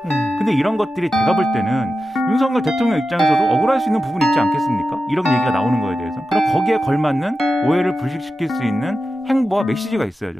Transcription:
0, 0, Header, 1, 2, 480
1, 0, Start_track
1, 0, Tempo, 1032702
1, 1489, Time_signature, 4, 2, 24, 8
1, 2447, Tempo, 1073345
1, 3407, Tempo, 1098901
1, 4548, End_track
2, 0, Start_track
2, 0, Title_t, "Handbells"
2, 0, Program_c, 0, 14
2, 0, Note_on_c, 0, 74, 42
2, 47, Note_on_c, 0, 62, 54
2, 49, Note_on_c, 0, 81, 83
2, 432, Note_off_c, 0, 62, 0
2, 511, Note_off_c, 0, 81, 0
2, 522, Note_on_c, 0, 57, 56
2, 523, Note_on_c, 0, 79, 86
2, 910, Note_off_c, 0, 57, 0
2, 1002, Note_on_c, 0, 60, 62
2, 1229, Note_off_c, 0, 79, 0
2, 1242, Note_on_c, 0, 77, 85
2, 1388, Note_off_c, 0, 60, 0
2, 1472, Note_off_c, 0, 74, 0
2, 1475, Note_off_c, 0, 77, 0
2, 1484, Note_on_c, 0, 75, 49
2, 1484, Note_on_c, 0, 79, 98
2, 1486, Note_on_c, 0, 63, 67
2, 1867, Note_off_c, 0, 63, 0
2, 1943, Note_off_c, 0, 79, 0
2, 1958, Note_on_c, 0, 62, 65
2, 1958, Note_on_c, 0, 82, 98
2, 2346, Note_off_c, 0, 62, 0
2, 2425, Note_off_c, 0, 82, 0
2, 2426, Note_off_c, 0, 75, 0
2, 2441, Note_on_c, 0, 60, 65
2, 2443, Note_on_c, 0, 81, 96
2, 2444, Note_on_c, 0, 75, 42
2, 2823, Note_off_c, 0, 60, 0
2, 2902, Note_off_c, 0, 81, 0
2, 2917, Note_on_c, 0, 63, 56
2, 2917, Note_on_c, 0, 79, 83
2, 3307, Note_off_c, 0, 63, 0
2, 3386, Note_off_c, 0, 79, 0
2, 3387, Note_off_c, 0, 75, 0
2, 3401, Note_on_c, 0, 78, 75
2, 3402, Note_on_c, 0, 62, 55
2, 3402, Note_on_c, 0, 74, 40
2, 3785, Note_off_c, 0, 62, 0
2, 3881, Note_on_c, 0, 60, 51
2, 4267, Note_off_c, 0, 60, 0
2, 4362, Note_on_c, 0, 57, 51
2, 4548, Note_off_c, 0, 57, 0
2, 4548, Note_off_c, 0, 74, 0
2, 4548, Note_off_c, 0, 78, 0
2, 4548, End_track
0, 0, End_of_file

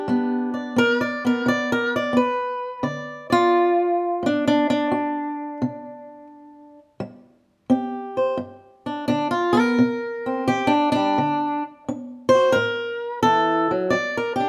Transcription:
0, 0, Header, 1, 2, 480
1, 0, Start_track
1, 0, Key_signature, 1, "major"
1, 0, Tempo, 694444
1, 37, Time_signature, 4, 2, 24, 8
1, 10014, End_track
2, 0, Start_track
2, 0, Title_t, "Steel-string acoustic guitar"
2, 0, Program_c, 0, 25
2, 0, Note_on_c, 0, 62, 47
2, 0, Note_on_c, 0, 67, 99
2, 54, Note_on_c, 0, 55, 72
2, 61, Note_on_c, 0, 59, 50
2, 358, Note_off_c, 0, 67, 0
2, 372, Note_on_c, 0, 74, 47
2, 494, Note_off_c, 0, 55, 0
2, 520, Note_off_c, 0, 59, 0
2, 528, Note_on_c, 0, 59, 69
2, 539, Note_off_c, 0, 62, 0
2, 541, Note_on_c, 0, 70, 114
2, 689, Note_off_c, 0, 70, 0
2, 694, Note_off_c, 0, 74, 0
2, 697, Note_on_c, 0, 74, 89
2, 844, Note_off_c, 0, 59, 0
2, 847, Note_off_c, 0, 74, 0
2, 862, Note_on_c, 0, 59, 50
2, 874, Note_on_c, 0, 70, 89
2, 1008, Note_on_c, 0, 50, 68
2, 1016, Note_off_c, 0, 70, 0
2, 1025, Note_on_c, 0, 74, 95
2, 1171, Note_off_c, 0, 74, 0
2, 1190, Note_on_c, 0, 70, 102
2, 1334, Note_off_c, 0, 70, 0
2, 1354, Note_on_c, 0, 74, 81
2, 1451, Note_off_c, 0, 50, 0
2, 1464, Note_off_c, 0, 59, 0
2, 1472, Note_on_c, 0, 59, 63
2, 1496, Note_off_c, 0, 74, 0
2, 1498, Note_on_c, 0, 71, 89
2, 1923, Note_off_c, 0, 59, 0
2, 1956, Note_on_c, 0, 50, 72
2, 1959, Note_on_c, 0, 74, 48
2, 1968, Note_off_c, 0, 71, 0
2, 2272, Note_off_c, 0, 74, 0
2, 2280, Note_on_c, 0, 74, 46
2, 2297, Note_on_c, 0, 65, 114
2, 2406, Note_off_c, 0, 50, 0
2, 2922, Note_on_c, 0, 45, 68
2, 2929, Note_off_c, 0, 65, 0
2, 2945, Note_on_c, 0, 62, 90
2, 3085, Note_off_c, 0, 62, 0
2, 3093, Note_on_c, 0, 62, 100
2, 3240, Note_off_c, 0, 62, 0
2, 3248, Note_on_c, 0, 62, 96
2, 3370, Note_off_c, 0, 45, 0
2, 3398, Note_on_c, 0, 66, 66
2, 3849, Note_off_c, 0, 66, 0
2, 3863, Note_off_c, 0, 74, 0
2, 3883, Note_on_c, 0, 48, 76
2, 4332, Note_off_c, 0, 48, 0
2, 4688, Note_off_c, 0, 62, 0
2, 4839, Note_on_c, 0, 55, 66
2, 5290, Note_off_c, 0, 55, 0
2, 5320, Note_on_c, 0, 60, 72
2, 5328, Note_on_c, 0, 67, 48
2, 5647, Note_on_c, 0, 72, 49
2, 5771, Note_off_c, 0, 60, 0
2, 5787, Note_off_c, 0, 72, 0
2, 5788, Note_off_c, 0, 67, 0
2, 5788, Note_on_c, 0, 43, 77
2, 6125, Note_on_c, 0, 62, 53
2, 6245, Note_off_c, 0, 43, 0
2, 6266, Note_off_c, 0, 62, 0
2, 6274, Note_on_c, 0, 62, 105
2, 6286, Note_on_c, 0, 50, 74
2, 6431, Note_off_c, 0, 62, 0
2, 6434, Note_on_c, 0, 65, 91
2, 6585, Note_on_c, 0, 70, 98
2, 6596, Note_on_c, 0, 59, 53
2, 6599, Note_off_c, 0, 65, 0
2, 6734, Note_off_c, 0, 50, 0
2, 6741, Note_off_c, 0, 59, 0
2, 6764, Note_on_c, 0, 48, 80
2, 7092, Note_on_c, 0, 60, 49
2, 7212, Note_off_c, 0, 48, 0
2, 7235, Note_off_c, 0, 70, 0
2, 7241, Note_on_c, 0, 67, 107
2, 7246, Note_on_c, 0, 52, 73
2, 7373, Note_off_c, 0, 60, 0
2, 7376, Note_on_c, 0, 62, 105
2, 7402, Note_off_c, 0, 67, 0
2, 7539, Note_off_c, 0, 62, 0
2, 7547, Note_on_c, 0, 62, 113
2, 7571, Note_on_c, 0, 55, 48
2, 7693, Note_off_c, 0, 52, 0
2, 7727, Note_off_c, 0, 55, 0
2, 7728, Note_on_c, 0, 50, 80
2, 8035, Note_off_c, 0, 62, 0
2, 8173, Note_off_c, 0, 50, 0
2, 8215, Note_on_c, 0, 62, 74
2, 8494, Note_on_c, 0, 72, 115
2, 8534, Note_on_c, 0, 66, 50
2, 8654, Note_off_c, 0, 66, 0
2, 8656, Note_off_c, 0, 62, 0
2, 8656, Note_on_c, 0, 70, 119
2, 8667, Note_off_c, 0, 72, 0
2, 8680, Note_on_c, 0, 45, 70
2, 9127, Note_off_c, 0, 45, 0
2, 9139, Note_off_c, 0, 70, 0
2, 9142, Note_on_c, 0, 69, 114
2, 9158, Note_on_c, 0, 52, 70
2, 9471, Note_off_c, 0, 69, 0
2, 9473, Note_off_c, 0, 52, 0
2, 9475, Note_on_c, 0, 54, 65
2, 9610, Note_on_c, 0, 74, 93
2, 9626, Note_on_c, 0, 55, 75
2, 9636, Note_off_c, 0, 54, 0
2, 9784, Note_off_c, 0, 74, 0
2, 9797, Note_on_c, 0, 70, 81
2, 9921, Note_off_c, 0, 70, 0
2, 9924, Note_on_c, 0, 67, 90
2, 9954, Note_on_c, 0, 62, 50
2, 10014, Note_off_c, 0, 55, 0
2, 10014, Note_off_c, 0, 62, 0
2, 10014, Note_off_c, 0, 67, 0
2, 10014, End_track
0, 0, End_of_file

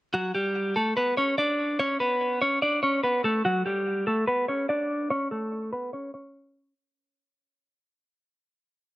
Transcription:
0, 0, Header, 1, 2, 480
1, 0, Start_track
1, 0, Tempo, 413793
1, 160, Time_signature, 4, 2, 24, 8
1, 10383, End_track
2, 0, Start_track
2, 0, Title_t, "Clean electric guitar"
2, 0, Program_c, 0, 27
2, 160, Note_on_c, 0, 66, 94
2, 169, Note_on_c, 0, 54, 79
2, 356, Note_off_c, 0, 66, 0
2, 361, Note_off_c, 0, 54, 0
2, 401, Note_on_c, 0, 67, 84
2, 410, Note_on_c, 0, 55, 65
2, 852, Note_off_c, 0, 67, 0
2, 857, Note_off_c, 0, 55, 0
2, 881, Note_on_c, 0, 69, 75
2, 890, Note_on_c, 0, 57, 61
2, 1076, Note_off_c, 0, 69, 0
2, 1082, Note_off_c, 0, 57, 0
2, 1122, Note_on_c, 0, 71, 78
2, 1131, Note_on_c, 0, 59, 61
2, 1317, Note_off_c, 0, 71, 0
2, 1322, Note_off_c, 0, 59, 0
2, 1361, Note_on_c, 0, 73, 77
2, 1371, Note_on_c, 0, 61, 67
2, 1556, Note_off_c, 0, 73, 0
2, 1562, Note_off_c, 0, 61, 0
2, 1602, Note_on_c, 0, 74, 76
2, 1611, Note_on_c, 0, 62, 55
2, 2052, Note_off_c, 0, 74, 0
2, 2057, Note_off_c, 0, 62, 0
2, 2081, Note_on_c, 0, 73, 108
2, 2090, Note_on_c, 0, 61, 84
2, 2276, Note_off_c, 0, 73, 0
2, 2282, Note_off_c, 0, 61, 0
2, 2321, Note_on_c, 0, 71, 77
2, 2330, Note_on_c, 0, 59, 60
2, 2772, Note_off_c, 0, 71, 0
2, 2777, Note_off_c, 0, 59, 0
2, 2801, Note_on_c, 0, 73, 76
2, 2810, Note_on_c, 0, 61, 62
2, 2996, Note_off_c, 0, 73, 0
2, 3002, Note_off_c, 0, 61, 0
2, 3042, Note_on_c, 0, 74, 90
2, 3051, Note_on_c, 0, 62, 67
2, 3237, Note_off_c, 0, 74, 0
2, 3242, Note_off_c, 0, 62, 0
2, 3280, Note_on_c, 0, 73, 85
2, 3290, Note_on_c, 0, 61, 66
2, 3476, Note_off_c, 0, 73, 0
2, 3481, Note_off_c, 0, 61, 0
2, 3520, Note_on_c, 0, 71, 81
2, 3529, Note_on_c, 0, 59, 60
2, 3716, Note_off_c, 0, 71, 0
2, 3721, Note_off_c, 0, 59, 0
2, 3761, Note_on_c, 0, 69, 90
2, 3770, Note_on_c, 0, 57, 70
2, 3956, Note_off_c, 0, 69, 0
2, 3962, Note_off_c, 0, 57, 0
2, 4001, Note_on_c, 0, 66, 107
2, 4010, Note_on_c, 0, 54, 80
2, 4196, Note_off_c, 0, 66, 0
2, 4202, Note_off_c, 0, 54, 0
2, 4241, Note_on_c, 0, 67, 72
2, 4250, Note_on_c, 0, 55, 53
2, 4692, Note_off_c, 0, 67, 0
2, 4697, Note_off_c, 0, 55, 0
2, 4719, Note_on_c, 0, 69, 77
2, 4729, Note_on_c, 0, 57, 60
2, 4915, Note_off_c, 0, 69, 0
2, 4921, Note_off_c, 0, 57, 0
2, 4959, Note_on_c, 0, 71, 81
2, 4968, Note_on_c, 0, 59, 65
2, 5155, Note_off_c, 0, 71, 0
2, 5160, Note_off_c, 0, 59, 0
2, 5202, Note_on_c, 0, 73, 71
2, 5211, Note_on_c, 0, 61, 54
2, 5397, Note_off_c, 0, 73, 0
2, 5402, Note_off_c, 0, 61, 0
2, 5441, Note_on_c, 0, 74, 88
2, 5451, Note_on_c, 0, 62, 63
2, 5892, Note_off_c, 0, 74, 0
2, 5897, Note_off_c, 0, 62, 0
2, 5921, Note_on_c, 0, 73, 102
2, 5931, Note_on_c, 0, 61, 86
2, 6116, Note_off_c, 0, 73, 0
2, 6122, Note_off_c, 0, 61, 0
2, 6161, Note_on_c, 0, 69, 87
2, 6170, Note_on_c, 0, 57, 60
2, 6612, Note_off_c, 0, 69, 0
2, 6617, Note_off_c, 0, 57, 0
2, 6641, Note_on_c, 0, 71, 77
2, 6651, Note_on_c, 0, 59, 62
2, 6836, Note_off_c, 0, 71, 0
2, 6842, Note_off_c, 0, 59, 0
2, 6881, Note_on_c, 0, 73, 84
2, 6890, Note_on_c, 0, 61, 61
2, 7076, Note_off_c, 0, 73, 0
2, 7082, Note_off_c, 0, 61, 0
2, 7122, Note_on_c, 0, 73, 74
2, 7131, Note_on_c, 0, 61, 60
2, 7798, Note_off_c, 0, 73, 0
2, 7803, Note_off_c, 0, 61, 0
2, 10383, End_track
0, 0, End_of_file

